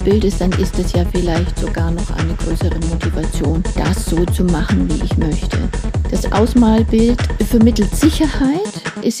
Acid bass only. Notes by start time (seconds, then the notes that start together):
0.01 F#3
0.11 G#3
0.21 E3
0.32 E3
0.42 G#3
0.53 E3
0.63 E3
0.73 G#3
0.84 E3
0.94 E3
1.05 G#3
1.15 E3
1.26 E3
1.36 G#3
1.46 E3
1.57 E3
1.67 G#3
1.78 E3
1.88 E3
1.99 G#3
2.09 E3
2.19 E3
2.30 G#3
2.40 E3
2.51 E3
2.61 G#3
2.71 E3
2.82 E3
2.92 E3
3.03 G#3
3.13 F#3
3.23 G#3
3.34 E3
3.44 F#3
3.55 F#3
3.65 A3
3.76 F#3
3.86 F#3
3.96 A3
4.07 F#3
4.17 F#3
4.28 A3
4.38 F#3
4.49 F#3
4.59 A3
4.69 F#3
4.80 F#3
4.90 A3
5.01 F#3
5.11 F#3
5.21 A3
5.32 F#3
5.42 F#3
5.53 A3
5.63 F#3
5.73 F#3
5.84 A3
5.94 F#3
6.05 F#3
6.15 A3
6.26 F#3
6.36 F#3
6.46 A3
6.57 F#3
6.67 F#3
6.78 G#3
6.88 E3
6.99 E3
7.09 G#3
7.19 E3
7.30 E3
7.40 G#3
7.51 E3
7.61 E3
7.71 G#3
7.82 E3
7.92 E3
8.03 G#3
8.13 E3
8.24 E3
8.34 G#3
8.44 E3
8.55 E3
8.65 G#3
8.76 E3
8.86 E3
8.96 G#3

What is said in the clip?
Bild ist, dann ist es ja vielleicht sogar noch eine größere Motivation, das so zu machen, wie ich möchte. Das Ausmalbild vermittelt Sicherheit. Es